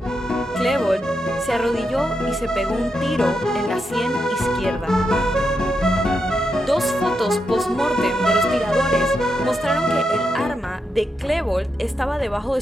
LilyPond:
<<
  \new Staff \with { instrumentName = "Accordion" } { \time 2/4 \key e \major \tempo 4 = 125 b'4 e''8 dis''8 | cis''4 b'8 dis''8 | e''4 e''8 dis''8 | cis''8 b'8 gis'8 fis'8 |
b'4. r8 | a'8 b'8 cis''8 cis''8 | e''8 fis''8 e''8 dis''8 | cis''8 b'8 gis'8 fis'8 |
b'4 e''8 dis''8 | cis''4 b'8 dis''8 | e''4. r8 | }
  \new Staff \with { instrumentName = "Steel-string acoustic guitar" } { \time 2/4 \key e \major << { r8 <b dis' fis'>8 r8 <b dis' fis'>8 | r8 <b e' gis'>8 r8 <b e' gis'>8 | r8 <b e' gis'>8 r8 <b e' gis'>8 | r8 <b e' gis'>8 r8 <b e' gis'>8 |
r8 <b e' gis'>8 r8 <b e' gis'>8 | r8 <a cis' fis'>8 r8 <a cis' fis'>8 | r8 <a cis' fis'>8 r8 <a cis' fis'>8 | r8 <b e' fis'>8 r8 <b e' fis'>8 |
r8 <b dis' fis'>8 r8 <b dis' fis'>8 | r8 <b e' gis'>8 r8 <b e' gis'>8 | r8 <b e' gis'>8 r8 <b e' gis'>8 | } \\ { b,4 fis,4 | e,4 b,4 | e,4 b,4 | e,4 b,4 |
e,4 b,4 | fis,4 cis4 | fis,4 cis4 | b,4 fis,4 |
b,4 fis,4 | e,4 b,4 | e,4 b,4 | } >> }
>>